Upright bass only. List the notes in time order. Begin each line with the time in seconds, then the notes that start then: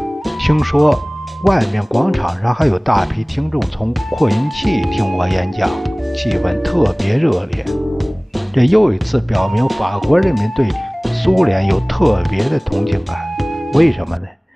0.25 E2
0.59 E2
0.92 D#2
2.14 F2
2.95 D#3
3.28 D#2
3.62 D2
4.83 E2
5.64 D2
5.98 C#2
6.31 C2
7.53 D2
7.66 F1
8.34 G1
8.68 F1
9.01 A#1
10.23 C2
11.04 A#1
11.38 C2
11.71 B1
12.93 D2
13.06 E2
13.40 E2
13.74 F1
14.07 E1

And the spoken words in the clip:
听说，外面广场上还有大批听众从扩音器听我演讲，气氛特别热烈。这又一次表明法国人民对苏联有特别的同情感。为什么呢？